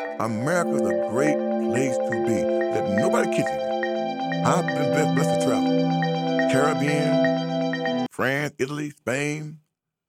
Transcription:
0.05 3.91 A3 medium
0.05 3.91 F4 medium
0.05 3.91 C5 medium
0.05 1.98 D5 medium
0.05 8.06 G5 medium
0.05 closed hi-hat medium
0.05 claves soft
0.29 closed hi-hat medium
0.41 closed hi-hat soft
0.41 cabasa medium
0.54 closed hi-hat medium
0.66 closed hi-hat soft
0.78 closed hi-hat medium
0.90 closed hi-hat soft
0.90 claves soft
1.02 closed hi-hat medium
1.15 closed hi-hat soft
1.27 closed hi-hat medium
1.27 claves medium
1.39 closed hi-hat soft
1.51 closed hi-hat medium
1.64 closed hi-hat soft
1.76 closed hi-hat medium
1.76 claves soft
1.88 closed hi-hat soft
2.00 3.93 E5 medium
2.00 closed hi-hat medium
2.12 claves medium
2.25 closed hi-hat medium
2.25 cabasa medium
2.37 closed hi-hat soft
2.37 cabasa medium
2.45 cabasa medium
2.49 closed hi-hat medium
2.53 cabasa soft
2.61 closed hi-hat soft
2.61 claves soft
2.67 closed hi-hat soft
2.73 closed hi-hat medium
2.79 closed hi-hat soft
2.85 closed hi-hat soft
2.98 closed hi-hat medium
2.98 claves medium
3.10 closed hi-hat soft
3.22 closed hi-hat medium
3.34 closed hi-hat soft
3.34 cabasa medium
3.46 closed hi-hat medium
3.46 claves soft
3.59 closed hi-hat soft
3.71 closed hi-hat medium
3.83 closed hi-hat soft
3.83 claves medium
3.95 7.82 E3 medium
3.95 7.82 C4 medium
3.95 7.82 B4 medium
3.95 5.88 D5 medium
3.95 closed hi-hat medium
4.20 closed hi-hat medium
4.32 cabasa medium
4.32 claves soft
4.44 closed hi-hat medium
4.56 closed hi-hat soft
4.68 closed hi-hat medium
4.68 claves medium
4.80 closed hi-hat soft
4.93 closed hi-hat medium
5.05 closed hi-hat soft
5.17 closed hi-hat medium
5.17 claves soft
5.29 closed hi-hat soft
5.41 closed hi-hat medium
5.54 closed hi-hat soft
5.66 closed hi-hat medium
5.78 closed hi-hat soft
5.90 7.83 E5 medium
5.90 closed hi-hat medium
6.02 claves soft
6.15 closed hi-hat medium
6.15 cabasa medium
6.27 closed hi-hat soft
6.27 cabasa medium
6.39 closed hi-hat medium
6.39 claves medium
6.51 closed hi-hat soft
6.63 closed hi-hat medium
6.76 closed hi-hat soft
6.88 closed hi-hat medium
6.88 claves soft
7.00 closed hi-hat soft
7.12 closed hi-hat medium
7.24 closed hi-hat soft
7.24 cabasa medium
7.24 claves medium
7.37 closed hi-hat medium
7.49 closed hi-hat soft
7.61 closed hi-hat medium
7.73 closed hi-hat soft
7.73 claves soft
7.85 8.06 C3 medium
7.85 8.06 B3 medium
7.85 8.06 G4 medium
7.85 8.06 A4 medium
7.85 closed hi-hat medium
7.85 claves soft

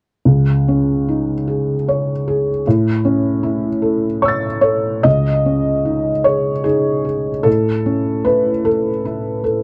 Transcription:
0.26 2.61 C#2 soft
0.68 1.33 C#4 soft
1.09 1.73 D#4 soft
1.47 2.11 G#4 soft
1.88 2.50 C#5 soft
2.28 2.66 G#4 soft
2.67 5.02 A2 medium
3.05 3.67 C#4 soft
3.43 4.06 E4 soft
3.82 4.47 A4 soft
4.22 4.60 C#5 soft
4.22 5.01 C#6 soft
4.22 5.02 E6 soft
4.28 5.04 A6 soft
4.61 5.05 A4 soft
4.61 5.04 C#5 medium
5.03 7.42 C#2 soft
5.03 6.26 D#5 medium
5.46 6.10 C#4 soft
5.85 6.50 D#4 soft
6.24 6.63 G#4 soft
6.24 6.65 C#5 medium
6.64 7.30 D#4 soft
6.64 7.03 G#4 medium
7.05 7.45 G#4 soft
7.43 9.63 A2 soft
7.43 8.26 A4 medium
7.86 8.51 C#4 soft
8.24 8.89 E4 soft
8.24 8.65 B4 medium
8.65 9.43 A4 medium
9.06 9.63 E4 soft
9.44 9.63 A4 soft

